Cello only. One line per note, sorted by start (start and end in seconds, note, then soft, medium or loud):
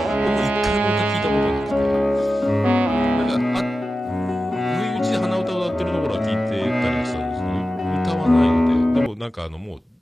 0.07 0.64 C#2 medium
0.78 1.16 G#2 medium
1.25 1.63 C#2 medium
1.72 2.29 C#2 medium
2.42 2.80 G#2 medium
2.89 3.27 C#2 medium
3.35 3.92 B2 medium
4.05 4.43 F#2 medium
4.51 4.89 B2 medium
4.98 5.56 A2 medium
5.68 6.07 E2 medium
6.15 6.54 A2 medium
6.62 7.20 B2 medium
7.33 7.71 F#2 medium
7.79 8.17 F#2 medium
8.25 8.82 E2 medium
8.96 9.06 B2 medium